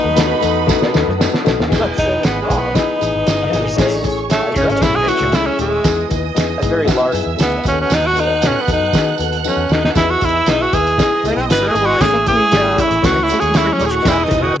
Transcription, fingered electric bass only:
0.04 0.32 D#2 medium
0.43 0.71 E2 medium
0.96 1.05 D#2 medium
1.08 1.26 F#2 medium
1.47 1.56 B1 medium
1.59 1.69 D#2 loud
1.72 1.90 E1 medium
1.98 2.17 E1 medium
2.25 2.43 G#1 medium
2.50 2.78 B1 medium
3.02 3.11 A1 medium
3.15 3.24 G#1 medium
3.27 3.46 G1 medium
3.53 3.72 G#1 medium
3.78 4.40 A1 loud
4.56 4.65 F#1 medium
4.69 4.78 G#1 medium
4.81 5.10 B1 medium
5.20 5.48 C#2 medium
5.59 5.78 D#1 medium
5.85 6.03 E2 loud
6.11 6.30 D#2 medium
6.36 6.55 E2 medium
6.62 6.90 G#2 medium
7.13 7.23 F#2 medium
7.26 7.36 E2 medium
7.39 7.58 D2 medium
7.65 7.84 D#2 loud
7.90 8.52 D#2 loud
8.68 8.77 E2 medium
8.80 8.90 F#2 medium
8.93 9.12 D#3 medium
9.19 9.47 D#2 medium
9.57 9.66 E2 medium
9.70 9.89 D#2 medium
9.96 10.14 E2 loud
10.22 10.40 E2 medium
10.46 10.65 B1 medium
10.73 11.01 D#2 medium
11.24 11.33 C#2 medium
11.36 11.46 B1 medium
11.49 11.68 G1 medium
11.75 11.94 G#1 medium
12.01 12.38 A1 loud
12.52 12.80 G#1 medium
12.91 13.00 A1 medium
13.03 13.31 C#2 medium
13.42 13.70 D#2 medium
13.80 13.99 D#1 medium
14.06 14.24 E1 loud
14.31 14.50 E1 medium

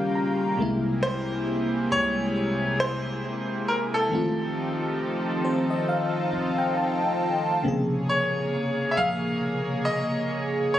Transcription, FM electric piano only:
0.00 0.58 D#3 medium
0.00 0.59 G3 medium
0.00 0.59 C#4 medium
0.00 0.60 G4 medium
0.00 0.12 F5 medium
0.15 0.56 A#5 medium
0.57 4.07 C3 medium
0.57 4.08 G#3 medium
0.57 4.08 A#3 medium
0.62 4.09 E4 medium
4.10 7.60 D#3 medium
4.10 7.60 A3 medium
4.10 7.61 C4 medium
4.15 7.62 F4 medium
5.45 5.68 C5 medium
5.70 5.87 D#5 medium
5.89 6.54 F5 medium
6.58 6.75 G5 medium
6.77 7.61 A5 medium
7.63 10.78 C3 medium
7.63 10.78 C#3 medium
7.63 10.78 A#3 medium
7.68 10.78 G#4 medium

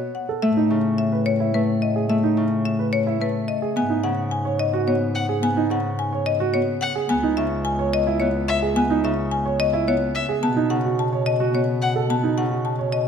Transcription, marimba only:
0.15 0.33 F#5 soft
0.42 0.61 E5 medium
0.98 1.17 E5 medium
1.26 1.44 C#5 medium
1.54 1.72 B4 medium
1.82 2.00 D#5 medium
2.10 2.28 E5 medium
2.65 2.83 E5 medium
2.93 3.11 C#5 medium
3.22 3.39 B4 medium
3.48 3.67 D#5 medium
3.77 3.95 G#5 medium
4.04 4.22 F#5 medium
4.31 4.50 G#5 medium
4.59 4.78 D#5 medium
4.88 5.06 C#5 medium
5.16 5.34 F#5 medium
5.43 5.61 G#5 medium
5.71 5.89 F#5 medium
5.99 6.17 G#5 medium
6.26 6.44 D#5 medium
6.54 6.72 C#5 medium
6.81 7.00 F#5 medium
7.09 7.28 G#5 medium
7.37 7.55 E5 medium
7.65 7.83 G#5 medium
7.93 8.11 D#5 medium
8.20 8.38 C#5 medium
8.48 8.67 E5 medium
8.76 8.94 G#5 medium
9.05 9.22 E5 medium
9.31 9.50 G#5 medium
9.60 9.78 D#5 medium
9.88 10.06 C#5 medium
10.16 10.34 E5 medium
10.43 10.61 A5 medium
10.70 10.89 F#5 medium
10.99 11.17 A5 medium
11.26 11.44 D#5 medium
11.55 11.72 C#5 medium
11.82 12.00 F#5 medium
12.10 12.28 A5 medium
12.38 12.56 F#5 medium
12.65 12.83 A5 medium
12.92 13.08 D#5 medium

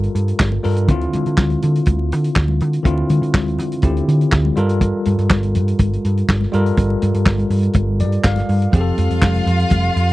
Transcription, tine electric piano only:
0.00 0.59 G3 medium
0.00 0.60 F4 medium
0.00 0.60 A4 medium
0.00 0.61 A#4 medium
0.63 0.88 G3 medium
0.63 0.88 F4 soft
0.63 0.88 A4 soft
0.63 0.89 A#4 medium
0.88 2.80 D3 medium
0.88 2.81 C4 medium
0.88 2.82 E4 medium
0.88 2.82 F4 medium
2.83 3.80 D3 medium
2.83 3.81 C4 medium
2.83 3.81 E4 medium
2.83 3.82 F4 medium
3.83 4.57 D3 medium
3.83 4.57 C4 medium
3.83 4.57 E4 medium
3.83 4.57 G4 medium
4.56 6.48 G3 medium
4.56 6.49 F4 medium
4.56 6.49 A4 medium
4.56 6.50 A#4 medium
6.52 8.45 G3 medium
6.52 8.45 F4 medium
6.52 8.46 A4 medium
6.52 8.46 A#4 medium
8.01 8.23 D5 medium
8.24 8.70 F5 medium
8.72 10.13 F3 medium
8.72 10.13 C4 medium
8.72 10.13 G4 medium
8.72 8.80 G#4 medium
8.81 10.13 A4 medium

